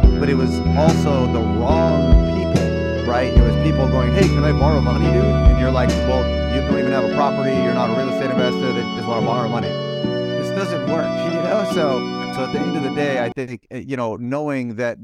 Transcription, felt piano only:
<<
  \new Staff \with { instrumentName = "Felt piano" } { \time 4/4 \key b \minor \tempo 4 = 72 <g b e' fis' g'>4 <g b e' fis' g'>4 <g b e' fis' g'>4 <g b e' fis' a'>4 | <fis b d' fis' b'>4 <fis b d' fis' g' a'>4 <fis b d' fis' b'>4 <fis b d' fis' d''>4 | <fis a cis' fis' a'>4 <fis a cis' fis' a'>4 <fis a cis' fis' a'>4 <cis fis a fis' b'>4 | <fis b d' fis'>4 <fis b d' e'>4 <fis b d' fis'>4 <fis b cis' d' a'>4 | }
  \new Staff \with { instrumentName = "Felt piano" } { \clef bass \time 4/4 \key b \minor e4. r2 r8 | d4. r2 r8 | cis4. r2 r8 | b,4. r2 r8 | }
>>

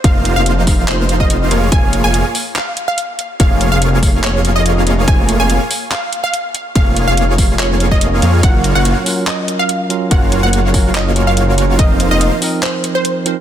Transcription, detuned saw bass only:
\new Staff \with { instrumentName = "Detuned saw bass" } { \clef bass \time 4/4 \key bes \minor \tempo 4 = 143 f,,8. f,,2~ f,,8. f,,8 | f,,8. f,,8 r2 r8. | f,,8. f,,2.~ f,,16 | f,,8. f,,8 r2 r8. |
f,,8. f,,2~ f,,8. f,8 | ges,,8. ges,,8 r2 r8. | ges,,8. ges,,2.~ ges,,16 | f,,8. f,,8 r2 r8. | }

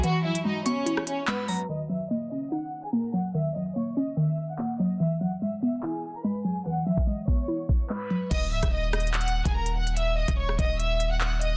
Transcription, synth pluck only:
\new Staff \with { instrumentName = "Synth pluck" } { \clef bass \time 4/4 \key ees \phrygian \tempo 4 = 145 <e fis gis e'>8 fis8 gis8 b8 e'4 gis8 fis8 | ees8 ges8 bes8 des'8 ees'4 bes8 ges8 | ees8 ges8 bes8 des'8 ees4 bes8 ges8 | e8 fis8 gis8 b8 e'4 gis8 fis8 |
e8 fis8 gis8 b8 e'4 gis8 fis8 | r1 | r1 | }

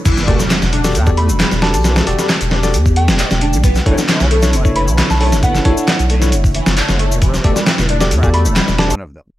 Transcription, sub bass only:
\new Staff \with { instrumentName = "Sub bass" } { \clef bass \time 4/4 \key e \dorian \tempo 4 = 134 r8 e,,16 r8 e,,8. e,8. e,,16 r16 e,,8 b,,16~ | b,,16 r16 e,,16 r8 e,,8. e,8. e,,16 r16 e,,8 b,,16~ | b,,16 r16 b,,16 r8 b,,8. fis,,8. b,,16 r16 b,,8 fis,,16~ | fis,,16 r16 b,,16 r8 b,,8. fis,,8 r16 fis,,16 r16 fis,,8 e,,16~ |
e,,16 r16 e,,16 r8 e,,8. e,8. e,,16 r16 e,,8 b,,16 | }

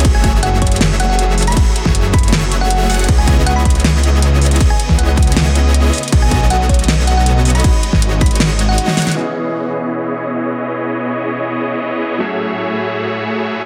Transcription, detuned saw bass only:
\new Staff \with { instrumentName = "Detuned saw bass" } { \clef bass \time 4/4 \key cis \minor \tempo 4 = 158 fis,,8. fis,,2.~ fis,,16 | fis,,16 r8 fis,,2~ fis,,8. fis,,8 | cis,8. cis,2.~ cis,16 | cis,16 r8 cis,2~ cis,8. r8 |
b,,8. b,,2.~ b,,16 | gis,,16 r8 gis,,2~ gis,,16 r4 | r1 | r1 |
r1 | }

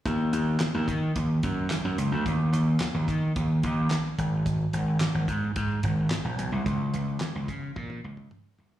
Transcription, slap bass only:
\new Staff \with { instrumentName = "Slap bass" } { \clef bass \time 4/4 \key ees \dorian \tempo 4 = 109 ees,8 ees,8 r16 ees,16 ees8 ees,8 ges,8 r16 ges,16 des,16 d,16 | ees,8 ees,8 r16 ees,16 ees8 ees,8 ees,8 r8 aes,,8~ | aes,,8 aes,,8 r16 aes,,16 aes,8 aes,8 aes,,8 r16 bes,,16 ces,16 c,16 | des,8 des,8 r16 des,16 des8 bes,8 des,8 r8 c,8 | }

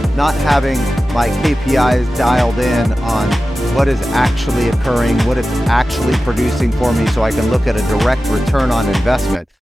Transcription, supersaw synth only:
\new Staff \with { instrumentName = "Supersaw synth" } { \time 4/4 \key g \dorian \tempo 4 = 128 <g' bes'>8. <d' g' c''>8. <d' g' c''>8 r16 <d' g' c''>8. <d' g' bes'>8 <d' g' bes'>8 | <c' d' f' bes' d''>8. <c' d' f' bes' f''>8. <c' d' f' bes' f''>8 r16 <c' d' f' bes' f''>8. <c' d' f' bes'>8 <c' d' f' bes' d''>8 | <cis' e' g' a' e''>8. <cis' e' g' a' g''>8. <cis' e' g' a' g''>8 r16 <cis' e' g' a' g''>8. <e' g' a' e''>8 <cis' e' g' a' e''>8 | d'8. <d' e' f' a' f''>8. <d' e' f' a' f''>8 r16 <d' e' f' a' f''>8. r8 <d' e' f' a' e''>8 |
<d' g'>8. <d' g' c''>8. <d' g' c''>8 r16 <d' g' c''>8. <d' bes'>8 <d' g' bes'>8 | }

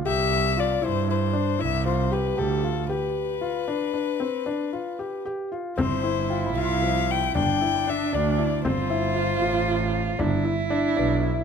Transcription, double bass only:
\new Staff \with { instrumentName = "Double bass" } { \clef bass \time 11/8 \key g \mixolydian \tempo 4 = 116 c,4. g,4. c,4. d,4 | r1 r4. | g,,4. c,4. g,,8 r4 d,4 | g,,4. a,,4. g,,8 r4 b,,4 | }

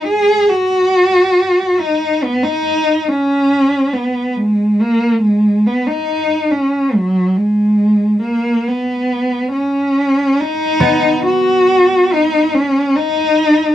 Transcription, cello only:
\new Staff \with { instrumentName = "Cello" } { \time 4/4 \key b \major \tempo 4 = 70 gis'8 fis'4. dis'8 b16 dis'8. cis'8~ | cis'8 b8 gis8 ais8 gis8 b16 dis'8. cis'8 | fis8 gis4 ais8 b4 cis'4 | dis'4 fis'4 dis'8 cis'8 dis'4 | }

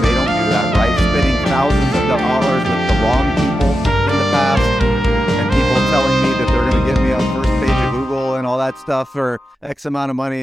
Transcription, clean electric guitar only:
\new Staff \with { instrumentName = "Clean electric guitar" } { \time 4/4 \key c \dorian \tempo 4 = 126 <f d'>8 a8 d'8 a8 f8 a8 d'8 g16 a16 | <f d'>8 a8 d'8 a8 f8 a8 d'8 a8 | <g d'>8 bes8 d'8 bes8 g8 bes8 d'8 bes8 | <g ees'>8 c'8 ees'8 c'8 g8 c'8 ees'8 c'8 |
<g c' ees'>8 r2. r8 | }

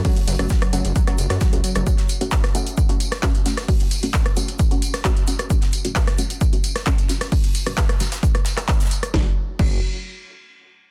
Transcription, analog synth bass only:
\new Staff \with { instrumentName = "Analog synth bass" } { \clef bass \time 4/4 \key fis \minor \tempo 4 = 132 r8 fis,,16 fis,,16 r8 fis,,16 fis,,16 r8 fis,,16 fis,16 r16 cis,16 r16 fis,,16 | r1 | r1 | r1 |
r1 | fis,,16 r8. fis,,8 r2 r8 | }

